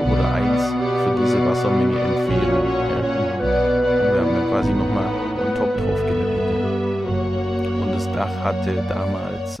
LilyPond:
<<
  \new Staff \with { instrumentName = "Violin section" } { \time 6/8 \key b \minor \tempo 4. = 51 fis''8 fis''8 fis''8 fis''8 fis''8 fis''8 | fis''8 fis''8 fis''8 fis''8 fis''8 fis''8 | fis''4. e''4. | fis''2~ fis''8. r16 | }
  \new Staff \with { instrumentName = "Violin section" } { \time 6/8 \key b \minor d''8 d''8 d''8 d''8 d''8 d''8 | cis''8 cis''8 cis''8 d''8 d''8 d''8 | b'4. b'4. | cis''4. cis''8 d''8 cis''8 | }
  \new Staff \with { instrumentName = "Clarinet" } { \time 6/8 \key b \minor b4 g'8 fis'4. | fis'4 cis''8 b'4 e'8 | dis'4 b'8 a'4 g'8 | fis'4. r4. | }
  \new Staff \with { instrumentName = "Viola section" } { \time 6/8 \key b \minor b8 b8 b8 b8 b8 b8 | cis'8 cis'8 cis'8 b8 b8 b8 | b4. b4. | ais2~ ais8. r16 | }
  \new Staff \with { instrumentName = "Cello section" } { \clef bass \time 6/8 \key b \minor b,4. b,4. | ais,4. b,4. | a,4. g,4. | fis,2~ fis,8. r16 | }
  \new Staff \with { instrumentName = "Double bass section" } { \clef bass \time 6/8 \key b \minor b,,4 r2 | ais,,4 r8 b,,4 r8 | a,,4 r8 g,,4 r8 | fis,,4 r2 | }
>>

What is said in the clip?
oder 1 für diese Wassermenge empfehlen. Ja. hast. Mhm. Und wir haben dann quasi nochmal on top drauf gelevelt, ja. Und das Dach hatte damals,